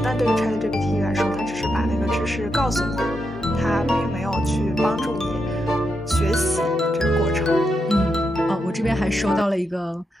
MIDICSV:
0, 0, Header, 1, 13, 480
1, 0, Start_track
1, 0, Key_signature, -1, "minor"
1, 0, Tempo, 450789
1, 769, Time_signature, 4, 2, 24, 8
1, 10027, End_track
2, 0, Start_track
2, 0, Title_t, "Xylophone"
2, 0, Program_c, 0, 13
2, 0, Note_on_c, 0, 86, 83
2, 257, Note_off_c, 0, 86, 0
2, 297, Note_on_c, 0, 81, 66
2, 742, Note_off_c, 0, 81, 0
2, 781, Note_on_c, 0, 79, 69
2, 1226, Note_off_c, 0, 79, 0
2, 1246, Note_on_c, 0, 79, 61
2, 1475, Note_off_c, 0, 79, 0
2, 1479, Note_on_c, 0, 81, 58
2, 1711, Note_off_c, 0, 81, 0
2, 1736, Note_on_c, 0, 82, 76
2, 2416, Note_off_c, 0, 82, 0
2, 2705, Note_on_c, 0, 88, 80
2, 2925, Note_off_c, 0, 88, 0
2, 2935, Note_on_c, 0, 89, 80
2, 3161, Note_off_c, 0, 89, 0
2, 3175, Note_on_c, 0, 91, 66
2, 3624, Note_off_c, 0, 91, 0
2, 3655, Note_on_c, 0, 88, 71
2, 4103, Note_off_c, 0, 88, 0
2, 4140, Note_on_c, 0, 82, 66
2, 4583, Note_off_c, 0, 82, 0
2, 4610, Note_on_c, 0, 81, 66
2, 5055, Note_off_c, 0, 81, 0
2, 5083, Note_on_c, 0, 81, 65
2, 5308, Note_off_c, 0, 81, 0
2, 5308, Note_on_c, 0, 84, 59
2, 5539, Note_off_c, 0, 84, 0
2, 5543, Note_on_c, 0, 86, 70
2, 6229, Note_off_c, 0, 86, 0
2, 6501, Note_on_c, 0, 88, 80
2, 6733, Note_off_c, 0, 88, 0
2, 6746, Note_on_c, 0, 90, 90
2, 7197, Note_off_c, 0, 90, 0
2, 7232, Note_on_c, 0, 88, 73
2, 7459, Note_off_c, 0, 88, 0
2, 7465, Note_on_c, 0, 92, 89
2, 7918, Note_off_c, 0, 92, 0
2, 7942, Note_on_c, 0, 90, 73
2, 8396, Note_off_c, 0, 90, 0
2, 8422, Note_on_c, 0, 88, 76
2, 8653, Note_off_c, 0, 88, 0
2, 8672, Note_on_c, 0, 88, 82
2, 8897, Note_on_c, 0, 81, 59
2, 8898, Note_off_c, 0, 88, 0
2, 10027, Note_off_c, 0, 81, 0
2, 10027, End_track
3, 0, Start_track
3, 0, Title_t, "Flute"
3, 0, Program_c, 1, 73
3, 275, Note_on_c, 1, 81, 50
3, 364, Note_off_c, 1, 81, 0
3, 1253, Note_on_c, 1, 82, 48
3, 1340, Note_off_c, 1, 82, 0
3, 2216, Note_on_c, 1, 82, 47
3, 2302, Note_off_c, 1, 82, 0
3, 3159, Note_on_c, 1, 82, 49
3, 3248, Note_off_c, 1, 82, 0
3, 4143, Note_on_c, 1, 82, 51
3, 4228, Note_off_c, 1, 82, 0
3, 5082, Note_on_c, 1, 81, 48
3, 5169, Note_off_c, 1, 81, 0
3, 6040, Note_on_c, 1, 81, 53
3, 6126, Note_off_c, 1, 81, 0
3, 6999, Note_on_c, 1, 76, 53
3, 7086, Note_off_c, 1, 76, 0
3, 7963, Note_on_c, 1, 76, 50
3, 8049, Note_off_c, 1, 76, 0
3, 8911, Note_on_c, 1, 81, 53
3, 8998, Note_off_c, 1, 81, 0
3, 9884, Note_on_c, 1, 81, 52
3, 9969, Note_off_c, 1, 81, 0
3, 10027, End_track
4, 0, Start_track
4, 0, Title_t, "Violin section"
4, 0, Program_c, 2, 48
4, 292, Note_on_c, 2, 77, 48
4, 377, Note_off_c, 2, 77, 0
4, 1241, Note_on_c, 2, 77, 48
4, 1326, Note_off_c, 2, 77, 0
4, 2230, Note_on_c, 2, 77, 51
4, 2316, Note_off_c, 2, 77, 0
4, 3192, Note_on_c, 2, 76, 44
4, 3277, Note_off_c, 2, 76, 0
4, 4145, Note_on_c, 2, 76, 47
4, 4230, Note_off_c, 2, 76, 0
4, 5087, Note_on_c, 2, 77, 44
4, 5172, Note_off_c, 2, 77, 0
4, 6028, Note_on_c, 2, 77, 50
4, 6113, Note_off_c, 2, 77, 0
4, 7005, Note_on_c, 2, 76, 57
4, 7359, Note_off_c, 2, 76, 0
4, 7960, Note_on_c, 2, 76, 59
4, 8317, Note_off_c, 2, 76, 0
4, 8904, Note_on_c, 2, 76, 62
4, 9267, Note_off_c, 2, 76, 0
4, 9883, Note_on_c, 2, 78, 66
4, 10027, Note_off_c, 2, 78, 0
4, 10027, End_track
5, 0, Start_track
5, 0, Title_t, "Oboe"
5, 0, Program_c, 3, 68
5, 283, Note_on_c, 3, 74, 53
5, 453, Note_off_c, 3, 74, 0
5, 1252, Note_on_c, 3, 74, 51
5, 1422, Note_off_c, 3, 74, 0
5, 2221, Note_on_c, 3, 74, 49
5, 2391, Note_off_c, 3, 74, 0
5, 3172, Note_on_c, 3, 73, 47
5, 3342, Note_off_c, 3, 73, 0
5, 4138, Note_on_c, 3, 73, 52
5, 4308, Note_off_c, 3, 73, 0
5, 5095, Note_on_c, 3, 74, 45
5, 5265, Note_off_c, 3, 74, 0
5, 6044, Note_on_c, 3, 74, 50
5, 6215, Note_off_c, 3, 74, 0
5, 7003, Note_on_c, 3, 71, 52
5, 7173, Note_off_c, 3, 71, 0
5, 7966, Note_on_c, 3, 71, 54
5, 8137, Note_off_c, 3, 71, 0
5, 8926, Note_on_c, 3, 69, 44
5, 9096, Note_off_c, 3, 69, 0
5, 9890, Note_on_c, 3, 69, 49
5, 10027, Note_off_c, 3, 69, 0
5, 10027, End_track
6, 0, Start_track
6, 0, Title_t, "Violin section"
6, 0, Program_c, 4, 48
6, 263, Note_on_c, 4, 74, 50
6, 349, Note_off_c, 4, 74, 0
6, 1252, Note_on_c, 4, 74, 49
6, 1337, Note_off_c, 4, 74, 0
6, 2206, Note_on_c, 4, 74, 50
6, 2292, Note_off_c, 4, 74, 0
6, 3176, Note_on_c, 4, 73, 48
6, 3261, Note_off_c, 4, 73, 0
6, 4141, Note_on_c, 4, 73, 45
6, 4226, Note_off_c, 4, 73, 0
6, 5108, Note_on_c, 4, 74, 49
6, 5193, Note_off_c, 4, 74, 0
6, 6059, Note_on_c, 4, 74, 53
6, 6144, Note_off_c, 4, 74, 0
6, 7004, Note_on_c, 4, 71, 61
6, 7358, Note_off_c, 4, 71, 0
6, 7960, Note_on_c, 4, 71, 58
6, 8316, Note_off_c, 4, 71, 0
6, 8928, Note_on_c, 4, 69, 55
6, 9280, Note_off_c, 4, 69, 0
6, 9890, Note_on_c, 4, 69, 62
6, 10027, Note_off_c, 4, 69, 0
6, 10027, End_track
7, 0, Start_track
7, 0, Title_t, "Viola section"
7, 0, Program_c, 5, 48
7, 302, Note_on_c, 5, 69, 45
7, 387, Note_off_c, 5, 69, 0
7, 1265, Note_on_c, 5, 70, 50
7, 1350, Note_off_c, 5, 70, 0
7, 2230, Note_on_c, 5, 70, 43
7, 2315, Note_off_c, 5, 70, 0
7, 3192, Note_on_c, 5, 70, 44
7, 3277, Note_off_c, 5, 70, 0
7, 4150, Note_on_c, 5, 70, 48
7, 4235, Note_off_c, 5, 70, 0
7, 5096, Note_on_c, 5, 69, 47
7, 5181, Note_off_c, 5, 69, 0
7, 6048, Note_on_c, 5, 69, 50
7, 6133, Note_off_c, 5, 69, 0
7, 7004, Note_on_c, 5, 64, 58
7, 7358, Note_off_c, 5, 64, 0
7, 7973, Note_on_c, 5, 64, 57
7, 8323, Note_off_c, 5, 64, 0
7, 8929, Note_on_c, 5, 64, 60
7, 9281, Note_off_c, 5, 64, 0
7, 9878, Note_on_c, 5, 62, 62
7, 10027, Note_off_c, 5, 62, 0
7, 10027, End_track
8, 0, Start_track
8, 0, Title_t, "Harp"
8, 0, Program_c, 6, 46
8, 0, Note_on_c, 6, 50, 53
8, 0, Note_on_c, 6, 57, 54
8, 0, Note_on_c, 6, 69, 46
8, 0, Note_on_c, 6, 77, 49
8, 45, Note_on_c, 6, 62, 47
8, 267, Note_off_c, 6, 69, 0
8, 280, Note_on_c, 6, 69, 49
8, 507, Note_off_c, 6, 77, 0
8, 520, Note_on_c, 6, 77, 48
8, 761, Note_on_c, 6, 43, 50
8, 786, Note_off_c, 6, 69, 0
8, 791, Note_off_c, 6, 57, 0
8, 794, Note_off_c, 6, 50, 0
8, 989, Note_off_c, 6, 62, 0
8, 1002, Note_on_c, 6, 62, 42
8, 1243, Note_on_c, 6, 70, 44
8, 1476, Note_off_c, 6, 77, 0
8, 1489, Note_on_c, 6, 77, 51
8, 1724, Note_on_c, 6, 50, 47
8, 1954, Note_off_c, 6, 62, 0
8, 1967, Note_on_c, 6, 62, 45
8, 2202, Note_off_c, 6, 70, 0
8, 2215, Note_on_c, 6, 70, 46
8, 2440, Note_off_c, 6, 77, 0
8, 2453, Note_on_c, 6, 77, 50
8, 2692, Note_on_c, 6, 45, 49
8, 2712, Note_off_c, 6, 50, 0
8, 2712, Note_off_c, 6, 62, 0
8, 2714, Note_off_c, 6, 43, 0
8, 2715, Note_off_c, 6, 77, 0
8, 2934, Note_on_c, 6, 61, 46
8, 3163, Note_off_c, 6, 70, 0
8, 3175, Note_on_c, 6, 70, 46
8, 3409, Note_on_c, 6, 76, 49
8, 3651, Note_on_c, 6, 52, 49
8, 3883, Note_off_c, 6, 61, 0
8, 3895, Note_on_c, 6, 61, 47
8, 4125, Note_off_c, 6, 70, 0
8, 4137, Note_on_c, 6, 70, 46
8, 4365, Note_off_c, 6, 76, 0
8, 4377, Note_on_c, 6, 76, 49
8, 4624, Note_on_c, 6, 50, 51
8, 4630, Note_off_c, 6, 52, 0
8, 4632, Note_off_c, 6, 45, 0
8, 4633, Note_off_c, 6, 61, 0
8, 4634, Note_off_c, 6, 70, 0
8, 4635, Note_off_c, 6, 76, 0
8, 4858, Note_on_c, 6, 62, 48
8, 5096, Note_on_c, 6, 69, 47
8, 5330, Note_on_c, 6, 77, 50
8, 5559, Note_on_c, 6, 57, 47
8, 5790, Note_off_c, 6, 62, 0
8, 5802, Note_on_c, 6, 62, 48
8, 6031, Note_off_c, 6, 69, 0
8, 6043, Note_on_c, 6, 69, 50
8, 6262, Note_off_c, 6, 77, 0
8, 6275, Note_on_c, 6, 77, 50
8, 6506, Note_off_c, 6, 50, 0
8, 6518, Note_on_c, 6, 50, 57
8, 6537, Note_off_c, 6, 77, 0
8, 6538, Note_off_c, 6, 57, 0
8, 6541, Note_off_c, 6, 69, 0
8, 6749, Note_on_c, 6, 59, 44
8, 6992, Note_on_c, 6, 71, 46
8, 7228, Note_on_c, 6, 76, 50
8, 7463, Note_off_c, 6, 50, 0
8, 7476, Note_on_c, 6, 50, 57
8, 7701, Note_off_c, 6, 59, 0
8, 7714, Note_on_c, 6, 59, 47
8, 7948, Note_off_c, 6, 71, 0
8, 7961, Note_on_c, 6, 71, 46
8, 8189, Note_off_c, 6, 76, 0
8, 8202, Note_on_c, 6, 76, 52
8, 8445, Note_on_c, 6, 49, 56
8, 8456, Note_off_c, 6, 50, 0
8, 8456, Note_off_c, 6, 59, 0
8, 8456, Note_off_c, 6, 62, 0
8, 8459, Note_off_c, 6, 71, 0
8, 8690, Note_on_c, 6, 57, 46
8, 8912, Note_off_c, 6, 76, 0
8, 8925, Note_on_c, 6, 76, 49
8, 9167, Note_on_c, 6, 69, 50
8, 9399, Note_on_c, 6, 48, 61
8, 9420, Note_off_c, 6, 49, 0
8, 9420, Note_off_c, 6, 76, 0
8, 9630, Note_off_c, 6, 57, 0
8, 9643, Note_on_c, 6, 57, 48
8, 9875, Note_on_c, 6, 74, 46
8, 10027, Note_off_c, 6, 48, 0
8, 10027, Note_off_c, 6, 57, 0
8, 10027, Note_off_c, 6, 69, 0
8, 10027, Note_off_c, 6, 74, 0
8, 10027, End_track
9, 0, Start_track
9, 0, Title_t, "Clarinet"
9, 0, Program_c, 7, 71
9, 280, Note_on_c, 7, 65, 50
9, 450, Note_off_c, 7, 65, 0
9, 1264, Note_on_c, 7, 65, 45
9, 1434, Note_off_c, 7, 65, 0
9, 2235, Note_on_c, 7, 65, 46
9, 2404, Note_off_c, 7, 65, 0
9, 3193, Note_on_c, 7, 64, 46
9, 3363, Note_off_c, 7, 64, 0
9, 4160, Note_on_c, 7, 64, 46
9, 4327, Note_off_c, 7, 64, 0
9, 5085, Note_on_c, 7, 65, 47
9, 5256, Note_off_c, 7, 65, 0
9, 6041, Note_on_c, 7, 65, 53
9, 6212, Note_off_c, 7, 65, 0
9, 6997, Note_on_c, 7, 64, 51
9, 7167, Note_off_c, 7, 64, 0
9, 7952, Note_on_c, 7, 64, 53
9, 8123, Note_off_c, 7, 64, 0
9, 8919, Note_on_c, 7, 64, 53
9, 9089, Note_off_c, 7, 64, 0
9, 9892, Note_on_c, 7, 62, 48
9, 10027, Note_off_c, 7, 62, 0
9, 10027, End_track
10, 0, Start_track
10, 0, Title_t, "Cello section"
10, 0, Program_c, 8, 48
10, 0, Note_on_c, 8, 62, 74
10, 278, Note_on_c, 8, 57, 59
10, 283, Note_off_c, 8, 62, 0
10, 756, Note_off_c, 8, 57, 0
10, 769, Note_on_c, 8, 55, 54
10, 1239, Note_off_c, 8, 55, 0
10, 1252, Note_on_c, 8, 55, 55
10, 1337, Note_off_c, 8, 55, 0
10, 1493, Note_on_c, 8, 57, 58
10, 1578, Note_off_c, 8, 57, 0
10, 1731, Note_on_c, 8, 58, 61
10, 2442, Note_off_c, 8, 58, 0
10, 2694, Note_on_c, 8, 64, 66
10, 2779, Note_off_c, 8, 64, 0
10, 2940, Note_on_c, 8, 65, 58
10, 3025, Note_off_c, 8, 65, 0
10, 3178, Note_on_c, 8, 67, 55
10, 3650, Note_off_c, 8, 67, 0
10, 3664, Note_on_c, 8, 64, 69
10, 4132, Note_off_c, 8, 64, 0
10, 4145, Note_on_c, 8, 58, 63
10, 4619, Note_off_c, 8, 58, 0
10, 4621, Note_on_c, 8, 57, 53
10, 5075, Note_off_c, 8, 57, 0
10, 5088, Note_on_c, 8, 57, 52
10, 5173, Note_off_c, 8, 57, 0
10, 5320, Note_on_c, 8, 60, 58
10, 5405, Note_off_c, 8, 60, 0
10, 5560, Note_on_c, 8, 62, 55
10, 6266, Note_off_c, 8, 62, 0
10, 6513, Note_on_c, 8, 64, 64
10, 6739, Note_off_c, 8, 64, 0
10, 6751, Note_on_c, 8, 66, 66
10, 7234, Note_off_c, 8, 66, 0
10, 7235, Note_on_c, 8, 64, 63
10, 7320, Note_off_c, 8, 64, 0
10, 7476, Note_on_c, 8, 68, 74
10, 7948, Note_off_c, 8, 68, 0
10, 7960, Note_on_c, 8, 66, 71
10, 8430, Note_off_c, 8, 66, 0
10, 8437, Note_on_c, 8, 64, 71
10, 8661, Note_off_c, 8, 64, 0
10, 8674, Note_on_c, 8, 64, 70
10, 8759, Note_off_c, 8, 64, 0
10, 8916, Note_on_c, 8, 57, 56
10, 10027, Note_off_c, 8, 57, 0
10, 10027, End_track
11, 0, Start_track
11, 0, Title_t, "French horn section"
11, 0, Program_c, 10, 60
11, 0, Note_on_c, 10, 53, 63
11, 0, Note_on_c, 10, 62, 69
11, 2653, Note_off_c, 10, 53, 0
11, 2653, Note_off_c, 10, 62, 0
11, 2696, Note_on_c, 10, 58, 61
11, 2697, Note_on_c, 10, 61, 57
11, 4576, Note_off_c, 10, 58, 0
11, 4577, Note_off_c, 10, 61, 0
11, 4620, Note_on_c, 10, 62, 61
11, 4625, Note_on_c, 10, 53, 54
11, 6316, Note_off_c, 10, 53, 0
11, 6316, Note_off_c, 10, 62, 0
11, 6497, Note_on_c, 10, 52, 61
11, 6501, Note_on_c, 10, 64, 64
11, 9342, Note_off_c, 10, 52, 0
11, 9344, Note_off_c, 10, 64, 0
11, 9388, Note_on_c, 10, 54, 55
11, 9399, Note_on_c, 10, 62, 55
11, 10027, Note_off_c, 10, 54, 0
11, 10027, Note_off_c, 10, 62, 0
11, 10027, End_track
12, 0, Start_track
12, 0, Title_t, "Bassoon"
12, 0, Program_c, 11, 70
12, 282, Note_on_c, 11, 50, 51
12, 452, Note_off_c, 11, 50, 0
12, 1268, Note_on_c, 11, 50, 46
12, 1438, Note_off_c, 11, 50, 0
12, 2224, Note_on_c, 11, 50, 48
12, 2395, Note_off_c, 11, 50, 0
12, 3184, Note_on_c, 11, 52, 47
12, 3354, Note_off_c, 11, 52, 0
12, 4143, Note_on_c, 11, 52, 50
12, 4314, Note_off_c, 11, 52, 0
12, 5091, Note_on_c, 11, 50, 45
12, 5262, Note_off_c, 11, 50, 0
12, 6037, Note_on_c, 11, 50, 47
12, 6208, Note_off_c, 11, 50, 0
12, 7006, Note_on_c, 11, 52, 49
12, 7176, Note_off_c, 11, 52, 0
12, 7959, Note_on_c, 11, 52, 54
12, 8129, Note_off_c, 11, 52, 0
12, 8927, Note_on_c, 11, 52, 46
12, 9097, Note_off_c, 11, 52, 0
12, 9895, Note_on_c, 11, 54, 57
12, 10027, Note_off_c, 11, 54, 0
12, 10027, End_track
13, 0, Start_track
13, 0, Title_t, "Double bass section"
13, 0, Program_c, 12, 48
13, 0, Note_on_c, 12, 33, 61
13, 199, Note_off_c, 12, 33, 0
13, 770, Note_on_c, 12, 31, 62
13, 1173, Note_off_c, 12, 31, 0
13, 1733, Note_on_c, 12, 38, 60
13, 2137, Note_off_c, 12, 38, 0
13, 2698, Note_on_c, 12, 33, 63
13, 3099, Note_off_c, 12, 33, 0
13, 3653, Note_on_c, 12, 28, 59
13, 4056, Note_off_c, 12, 28, 0
13, 4609, Note_on_c, 12, 38, 66
13, 5008, Note_off_c, 12, 38, 0
13, 5562, Note_on_c, 12, 33, 59
13, 5963, Note_off_c, 12, 33, 0
13, 6517, Note_on_c, 12, 38, 71
13, 6897, Note_off_c, 12, 38, 0
13, 7478, Note_on_c, 12, 38, 65
13, 7858, Note_off_c, 12, 38, 0
13, 8437, Note_on_c, 12, 37, 68
13, 8816, Note_off_c, 12, 37, 0
13, 9399, Note_on_c, 12, 36, 66
13, 9778, Note_off_c, 12, 36, 0
13, 10027, End_track
0, 0, End_of_file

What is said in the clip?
但对于 ChatGPT 来说，他只是把那个知识告诉你，他并没有去帮助你学习这个过程。嗯，哦，我这边还收到了一个